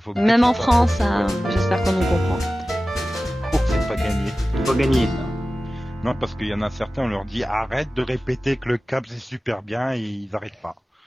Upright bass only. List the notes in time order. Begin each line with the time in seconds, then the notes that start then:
0.42 F2
0.70 E2
0.98 D2
1.16 muted upright bass stroke
1.27 A2
1.55 G2
1.83 F2
2.11 F#2
2.39 D#2
2.68 F2
2.95 E2
3.24 C2
3.52 A1
3.80 F1
4.09 C2
4.37 A1
4.65 C2
4.93 F1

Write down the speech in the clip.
faut que Même en France, hein, j'espère qu'on nous comprend. Oh, c'est pas gagné. C'est pas gagné ça. Non, parce qu'il y en a certains, on leur dit arrête de répéter que le câble c'est super bien et ils arrêtent pas.